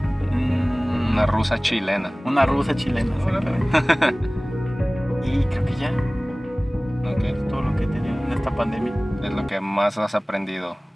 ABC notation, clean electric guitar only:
X:1
M:4/4
L:1/16
Q:"Swing 16ths" 1/4=101
K:Blyd
V:1 name="Clean electric guitar"
[F,A,CDG]3 [F,A,CDG]3 [F,A,CDG]6- [F,A,CDG] [F,A,CDF]3 | [F,B,CDB]3 [F,B,CDA]3 [F,B,CDA]8- [F,B,CDA]2 | [F,B,CDA]3 [F,B,CDB]3 [F,B,CDB]8- [F,B,CDB]2 | [G,B,CDE]3 [G,B,CDE]3 [G,B,CDe]8- [G,B,CDe]2 |]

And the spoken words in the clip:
Mm, Una rusa chilena. una rusa chilena, exactamente. y creo que ya, Ok. es todo lo que he tenido en esta pandemia. Es lo que más has aprendido